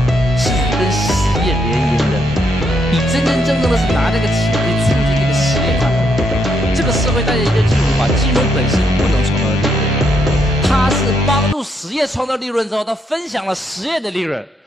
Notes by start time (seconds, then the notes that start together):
Already playing: B1 B2
0.08 E5, kick, ride
0.45 C#1 C#2 F#5, kick, ride
0.70 G#1 G#2 G#5, snare, ride
1.09 G1 G2 B5, kick, ride
1.35 E1 E2 G#5, kick, ride
1.72 D1 D2, ride
1.99 snare, ride
2.36 F#1 F#2, kick, ride
2.62 E1 E2 B4, kick, ride
2.99 C#5, ride
3.26 E5, snare, ride
3.64 E1 E2, kick, ride
3.77 F#5
3.89 A1 A2 E5, kick, ride
4.27 ride
4.53 A1 A2, snare, ride
4.90 C#2 C#3, kick, ride
5.16 high tom, ride
5.36 high tom
5.53 E1 E2, snare, ride
5.68 kick
5.80 B1 B2, snare, ride
5.99 mid tom
6.18 A1 A2, kick, ride
6.31 kick
6.44 F#1 F#2, snare, ride
6.63 kick
6.82 E1 E2, mid tom, ride
6.95 kick
7.08 floor tom, ride
7.28 snare
7.45 A1 A2, snare, ride
7.58 floor tom
7.70 C#1 C#2, kick, crash
8.08 E1 E2, kick, crash
8.35 C#1 C#2, snare, crash
8.72 F#1 F#2, kick, snare, crash
8.99 G1 G2, kick, crash
9.37 crash
9.62 C#1 C#2, snare, crash
10.01 D1 D2, kick, crash
10.27 kick, crash
10.64 F#1 F#2, kick, crash
10.90 G1 G2, snare, crash
11.28 crash